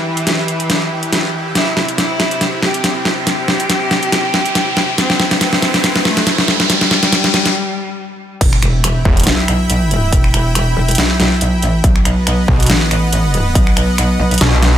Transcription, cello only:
0.00 1.47 E3 loud
1.55 1.86 E4 loud
1.98 2.55 E4 loud
2.63 2.93 G4 medium
3.05 4.90 G4 loud
4.98 5.28 C4 loud
5.41 5.98 C4 loud
6.05 6.36 A3 medium
6.48 8.33 G3 loud

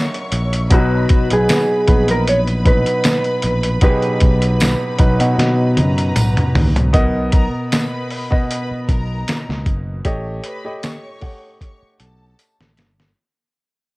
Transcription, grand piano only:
0.00 0.71 F#3 medium
0.00 0.73 E4 medium
0.00 0.73 G#4 medium
0.00 0.73 A#4 medium
0.00 0.72 D#5 medium
0.00 0.73 E5 loud
0.70 1.06 B2 loud
0.70 1.06 F#3 medium
0.70 1.07 D#4 medium
0.70 1.07 B4 loud
1.31 1.66 B2 medium
1.31 1.66 F#3 medium
1.31 1.66 D#4 medium
1.31 1.67 B4 medium
1.87 2.35 F#3 medium
1.87 2.35 B3 medium
1.87 2.36 D#4 medium
1.87 2.36 B4 medium
2.65 3.37 B2 medium
2.65 3.37 F#3 medium
2.65 3.37 D#4 medium
2.65 3.37 B4 medium
3.82 4.53 B2 loud
3.82 4.54 F#3 medium
3.82 4.54 D#4 medium
3.82 3.90 G4 medium
3.89 4.57 G#4 loud
4.98 5.11 B2 medium
4.98 5.12 F#3 medium
4.98 5.12 D#4 medium
4.98 5.12 B4 loud
5.19 6.13 B2 medium
5.19 6.13 F#3 medium
5.19 6.13 D#4 medium
5.19 6.14 F#4 loud
6.93 7.76 B2 loud
6.93 7.76 B3 loud
6.93 7.77 A#4 medium
6.93 7.77 D#5 loud
8.31 9.24 B2 loud
8.31 9.24 B3 medium
8.31 9.25 B4 medium
8.31 9.25 D#5 loud
10.05 10.41 A3 loud
10.05 10.41 G4 loud
10.05 10.41 C#5 loud
10.05 10.41 D#5 loud
10.64 11.00 A3 medium
10.64 11.00 G4 medium
10.64 11.00 C#5 medium
10.64 11.00 D#5 medium
11.21 12.17 A3 medium
11.21 12.17 G4 medium
11.21 12.18 C#5 medium
11.21 12.18 F#5 medium

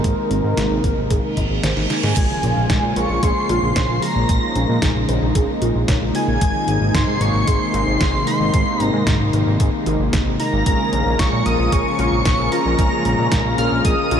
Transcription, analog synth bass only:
0.04 0.15 G#1 loud
0.31 0.41 G#1 medium
0.44 0.54 G#2 medium
0.57 0.68 G#1 medium
0.70 0.81 G#1 medium
0.84 0.94 G#1 medium
0.97 1.08 G#1 medium
1.11 1.21 G#1 loud
1.37 1.47 G#1 medium
1.50 1.61 G#1 medium
1.64 1.74 G#1 loud
1.77 1.87 G#1 medium
2.03 2.14 G#2 medium
2.17 2.27 A#1 loud
2.43 2.54 A#1 medium
2.57 2.67 A#1 medium
2.70 2.80 A#1 medium
2.83 2.93 A#2 medium
2.96 3.07 A#1 loud
3.10 3.20 A#1 medium
3.23 3.33 A#1 loud
3.49 3.60 A#1 loud
3.63 3.73 A#1 medium
3.76 3.86 A#1 loud
3.89 4.00 A#1 medium
4.16 4.26 A#1 medium
4.29 4.39 A#1 loud
4.56 4.66 A#1 medium
4.69 4.79 A#2 medium
4.82 4.93 A#1 loud
4.96 5.06 A#1 medium
5.09 5.19 A#1 medium
5.22 5.32 A#1 medium
5.35 5.46 A#1 loud
5.62 5.72 A#1 medium
5.75 5.85 A#1 medium
5.88 5.99 A#1 loud
6.02 6.12 A#1 medium
6.28 6.38 A#1 medium
6.42 6.52 G#1 loud
6.68 6.78 G#1 medium
6.81 6.92 G#1 medium
6.95 7.05 G#1 loud
7.07 7.18 G#2 medium
7.21 7.31 G#1 medium
7.34 7.45 G#1 medium
7.48 7.58 G#1 loud
7.74 7.84 G#1 medium
7.87 7.98 G#1 medium
8.01 8.11 G#1 loud
8.14 8.24 G#1 medium
8.40 8.51 G#1 medium
8.54 8.64 G#1 loud
8.80 8.91 G#1 medium
8.93 9.04 G#2 medium
9.07 9.17 G#1 loud
9.20 9.30 G#1 medium
9.33 9.44 G#1 medium
9.47 9.57 G#1 medium
9.60 9.70 G#1 loud
9.86 9.97 G#1 loud
10.00 10.10 G#1 medium
10.13 10.23 G#1 loud
10.26 10.37 G#1 medium
10.53 10.63 G#1 medium
10.66 10.77 A#1 loud
10.93 11.03 A#1 medium
11.06 11.16 A#1 medium
11.19 11.30 A#1 loud
11.33 11.43 A#2 medium
11.46 11.56 A#1 loud
11.59 11.70 A#1 medium
11.72 11.83 A#1 loud
11.99 12.09 A#1 medium
12.12 12.23 A#1 medium
12.26 12.36 A#1 loud
12.39 12.49 A#1 medium
12.66 12.76 A#1 medium
12.79 12.89 A#1 loud
13.05 13.16 A#1 medium
13.19 13.29 A#2 medium
13.32 13.42 A#1 loud
13.45 13.55 A#1 medium
13.59 13.69 A#1 loud
13.72 13.82 A#1 medium
13.85 13.95 A#1 loud
14.12 14.20 A#1 medium

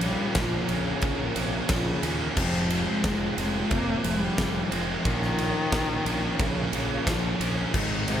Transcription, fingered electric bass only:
0.00 0.16 A#1 loud
0.35 0.59 A#1 medium
0.69 0.93 A#1 medium
1.03 1.26 A#1 medium
1.36 1.60 A#1 medium
1.69 1.93 A#1 medium
2.03 2.27 D#2 loud
2.37 2.84 F1 loud
3.04 3.28 F1 medium
3.38 3.61 F1 medium
3.71 3.95 F1 medium
4.05 4.28 F1 medium
4.39 4.62 F1 loud
4.71 4.95 F1 medium
5.05 5.53 A#1 medium
5.73 5.96 A#1 medium
6.05 6.29 A#1 medium
6.40 6.63 A#1 loud
6.73 6.97 A#1 medium
7.07 7.31 A#1 medium
7.41 7.64 A#1 medium
7.74 8.20 G#1 loud

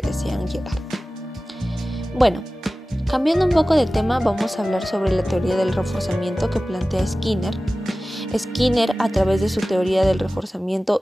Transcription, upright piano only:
0.03 0.64 D#3 medium
0.03 0.64 A#3 medium
0.03 0.64 D4 medium
3.09 3.32 D5 medium
3.34 3.52 D#5 medium
3.52 4.78 G3 medium
3.52 4.78 G#3 medium
3.52 4.78 D#4 medium
3.52 3.92 F5 loud
3.95 4.21 G5 loud
4.20 4.39 F5 loud
4.39 4.64 D5 medium
4.64 4.69 E5 medium
4.82 5.08 D#5 medium
5.07 5.52 C#5 medium
5.25 6.95 A#2 soft
5.25 6.95 G#3 medium
5.25 6.96 D4 medium
5.50 5.91 B4 medium
5.94 6.11 D5 medium
6.13 6.36 C#5 medium
6.38 6.95 B4 medium
6.99 7.60 D3 medium
6.99 7.60 G#3 soft
6.99 7.60 A#3 medium

